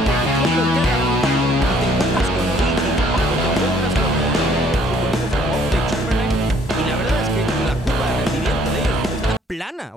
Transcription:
0.06 fingered electric bass B1, overdriven electric guitar B2, kick, open hi-hat
0.25 fingered electric bass C#2, overdriven electric guitar C#3
0.45 fingered electric bass E2, overdriven electric guitar E3, snare, open hi-hat
0.83 fingered electric bass B1, overdriven electric guitar B2, kick, open hi-hat
1.23 fingered electric bass C#2, overdriven electric guitar C#3, snare, open hi-hat
1.62 fingered electric bass B0, overdriven electric guitar B1, kick, open hi-hat
1.82 snare
2.00 snare, open hi-hat
2.20 fingered electric bass F#1, overdriven electric guitar F#2, kick
2.39 open hi-hat
2.59 fingered electric bass E1, overdriven electric guitar E2, kick
2.77 snare, open hi-hat
2.97 fingered electric bass B0, overdriven electric guitar B1, kick
3.17 fingered electric bass D1, overdriven electric guitar D2, kick, open hi-hat
3.37 fingered electric bass E1, overdriven electric guitar E2
3.56 fingered electric bass F#1, overdriven electric guitar F#2, snare, open hi-hat
3.96 fingered electric bass D1, overdriven electric guitar D2, kick, open hi-hat
4.35 fingered electric bass E1, overdriven electric guitar E2, snare, open hi-hat
4.73 fingered electric bass B0, overdriven electric guitar B1, kick, open hi-hat
4.94 open hi-hat
5.13 fingered electric bass B0, overdriven electric guitar B1, snare, open hi-hat
5.32 fingered electric bass D1, overdriven electric guitar D2, kick, open hi-hat
5.53 open hi-hat
5.71 fingered electric bass B0, overdriven electric guitar B1, kick, open hi-hat
5.90 fingered electric bass B0, overdriven electric guitar B1, snare, open hi-hat
6.11 fingered electric bass A1, overdriven electric guitar A2, kick, open hi-hat
6.30 kick, open hi-hat
6.50 fingered electric bass B0, overdriven electric guitar B1, kick, open hi-hat
6.69 fingered electric bass B0, overdriven electric guitar B1, snare, open hi-hat
6.90 open hi-hat
7.09 fingered electric bass A1, overdriven electric guitar A2, kick, open hi-hat
7.29 open hi-hat
7.47 fingered electric bass D1, overdriven electric guitar D2, snare, open hi-hat
7.67 fingered electric bass B0, overdriven electric guitar B1, kick, open hi-hat
7.87 fingered electric bass B0, overdriven electric guitar B1, kick, open hi-hat
8.07 open hi-hat
8.26 fingered electric bass B0, overdriven electric guitar B1, snare, open hi-hat
8.46 fingered electric bass D1, overdriven electric guitar D2, kick, open hi-hat
8.66 open hi-hat
8.85 fingered electric bass B0, overdriven electric guitar B1, kick, open hi-hat
9.04 fingered electric bass B0, overdriven electric guitar B1, snare, open hi-hat
9.23 fingered electric bass A1, overdriven electric guitar A2, kick, open hi-hat

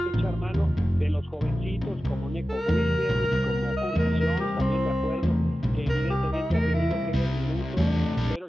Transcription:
Already playing: tenor saxophone F4
0.14 fingered electric bass A1, overdriven electric guitar F2 D3
0.54 fingered electric bass D#2, overdriven electric guitar F2 C3
0.77 fingered electric bass F1, overdriven electric guitar F2 C3
1.41 fingered electric bass A#1, overdriven electric guitar F2 D3
1.82 overdriven electric guitar F2 C3
2.04 fingered electric bass C2, overdriven electric guitar C3 G3
2.49 tenor saxophone A#4
2.68 fingered electric bass E2, overdriven electric guitar C3 A3
3.09 fingered electric bass A#1, overdriven electric guitar C3 G3
3.31 fingered electric bass C2, overdriven electric guitar C3 G3
3.76 tenor saxophone D#5
3.96 fingered electric bass E2, overdriven electric guitar C3 A3, tenor saxophone A#4
4.20 tenor saxophone A#4
4.37 overdriven electric guitar C3 G3, tenor saxophone G4
4.59 fingered electric bass C2, overdriven electric guitar C3 G3, tenor saxophone C4
5.23 fingered electric bass E2, overdriven electric guitar C3 A3
5.63 fingered electric bass A#1, overdriven electric guitar C3 G3
5.86 fingered electric bass C2, overdriven electric guitar C3 G3, tenor saxophone A#4
6.10 tenor saxophone G4
6.32 tenor saxophone D#4
6.50 fingered electric bass E2, overdriven electric guitar C3 A3, tenor saxophone A#4
6.74 tenor saxophone E4
6.91 overdriven electric guitar C3 G3
7.13 fingered electric bass C2, overdriven electric guitar C3 G3
7.77 fingered electric bass E2, overdriven electric guitar C3 A3, tenor saxophone D4
8.17 fingered electric bass A#1, overdriven electric guitar C3 G3

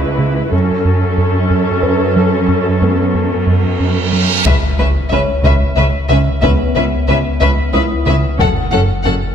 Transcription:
Already playing: cello section C#2, viola section E4 B4
0.19 analog synth bass C#3
0.52 cello section F#2, analog synth bass F#2, viola section C#4 A4
0.85 analog synth bass F#2
1.18 analog synth bass F#2
1.51 analog synth bass F#2
1.83 analog synth bass F#2, grand piano B4
2.16 analog synth bass F#3
2.48 analog synth bass F#2, reverse cymbal
2.82 analog synth bass F#2, grand piano B3 B4
3.15 analog synth bass F#2
3.47 analog synth bass F#2
3.80 analog synth bass F#2
4.13 analog synth bass F#3
4.45 analog synth bass C#2, sub bass C#2, cello section C#2, double bass section C#2, viola section C#4, violin section B4 E5, taiko, impact
4.78 cello section C#2, analog synth bass C#2, double bass section C#2, viola section C#4, violin section B4 E5
5.11 cello section C#2, double bass section C#2, analog synth bass C#2, viola section C#4, grand piano C#4 C#5, violin section B4 E5
5.44 cello section C#2, analog synth bass C#2, double bass section C#2, viola section C#4, violin section B4 E5, taiko
5.77 cello section C#2, analog synth bass C#2, double bass section C#2, viola section C#4, violin section B4 E5
6.09 cello section C#2, double bass section C#2, analog synth bass C#3, viola section C#4, violin section B4 E5
6.42 analog synth bass C#2, cello section C#2, double bass section C#2, grand piano B3 B4, viola section C#4, violin section B4 E5, taiko
6.75 cello section C#2, analog synth bass C#2, double bass section C#2, viola section C#4, violin section B4 E5
7.08 cello section C#2, analog synth bass C#2, double bass section C#2, viola section C#4, violin section B4 E5
7.41 cello section C#2, analog synth bass C#2, double bass section C#2, viola section C#4, violin section B4 E5, taiko
7.73 analog synth bass C#2, cello section C#2, double bass section C#2, viola section C#4, grand piano E4 D#6, violin section B4 E5
8.06 cello section C#2, double bass section C#2, analog synth bass C#3, viola section C#4, violin section B4 E5
8.39 sub bass F#1, double bass section F#1, analog synth bass F#2, cello section F#2, viola section C#4, violin section A4 F#5, grand piano F#5, taiko
8.72 double bass section F#1, cello section F#2, analog synth bass F#2, viola section C#4, violin section A4 F#5
9.05 double bass section F#1, cello section F#2, analog synth bass F#2, viola section C#4, violin section A4 F#5

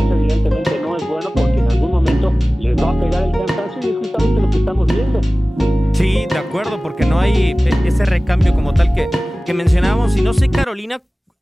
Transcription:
Already playing: sub bass G#1, felt piano D#3 G#3 C4 C#4 F4, nylon-string guitar A#4
0.29 closed hi-hat
0.51 nylon-string guitar C5
0.65 nylon-string guitar C5, cross-stick, closed hi-hat
0.87 nylon-string guitar A#4
0.99 nylon-string guitar G#4, closed hi-hat
1.21 closed hi-hat
1.34 sub bass A#1, felt piano C3 G#3 A#3 C4 F5, nylon-string guitar C5, closed hi-hat
1.41 felt piano C#3
1.57 nylon-string guitar A#4
1.70 nylon-string guitar F#4, closed hi-hat
1.92 sub bass C2
2.05 sub bass A#1, felt piano C#3 G#3 A#3 C#4 F#4, cross-stick, closed hi-hat
2.11 felt piano D3
2.41 closed hi-hat
2.63 sub bass A#1
2.73 sub bass D#1, felt piano D#3 F#3 A#3
2.77 felt piano C#4 F5, nylon-string guitar G#4, closed hi-hat
3.12 closed hi-hat
3.33 nylon-string guitar A#4
3.48 nylon-string guitar A#4, cross-stick, closed hi-hat
3.69 nylon-string guitar G#4
3.82 nylon-string guitar F#4, closed hi-hat
4.04 closed hi-hat
4.17 sub bass G#1, felt piano D#3 G#3 A#3 B3 F#4, nylon-string guitar A#4, closed hi-hat
4.25 felt piano C4
4.39 nylon-string guitar G#4
4.52 nylon-string guitar F#4, closed hi-hat
4.75 sub bass A#1
4.87 sub bass G#1, felt piano D#3 F#3 A#3 B3 F4, cross-stick, closed hi-hat
4.95 felt piano C4
5.23 closed hi-hat
5.56 sub bass G#1, felt piano D#3 G#3 C4, nylon-string guitar A#4, closed hi-hat
5.60 felt piano C#4 F4
5.94 closed hi-hat
6.15 nylon-string guitar C5
6.30 nylon-string guitar C5, cross-stick, closed hi-hat
6.51 nylon-string guitar A#4
6.64 nylon-string guitar G#4, cross-stick, closed hi-hat
6.99 sub bass A#1, felt piano C3 G#3 A#3 C4 F5, nylon-string guitar C5, closed hi-hat
7.05 felt piano C#3
7.21 nylon-string guitar A#4
7.34 nylon-string guitar F#4, closed hi-hat
7.57 sub bass C2, closed hi-hat
7.69 sub bass A#1, felt piano D3 G#3 A#3 C#4 F#4, cross-stick, closed hi-hat
8.05 closed hi-hat
8.27 sub bass A#1
8.39 sub bass D#1, felt piano D#3 F#3 A#3, nylon-string guitar G#4, kick, closed hi-hat
8.43 felt piano C#4 F5
8.76 kick, closed hi-hat
8.98 nylon-string guitar A#4
9.12 nylon-string guitar A#4, cross-stick, closed hi-hat
9.34 nylon-string guitar G#4
9.46 nylon-string guitar F#4, closed hi-hat
9.67 kick, closed hi-hat
9.81 sub bass G#1, felt piano D#3 G#3 A#3 C4 F#4, nylon-string guitar A#4, closed hi-hat
10.04 nylon-string guitar G#4
10.17 nylon-string guitar F#4, closed hi-hat
10.38 sub bass A#1, kick
10.51 sub bass G#1, felt piano D#3 F#3 A#3 C4 F4, cross-stick, closed hi-hat

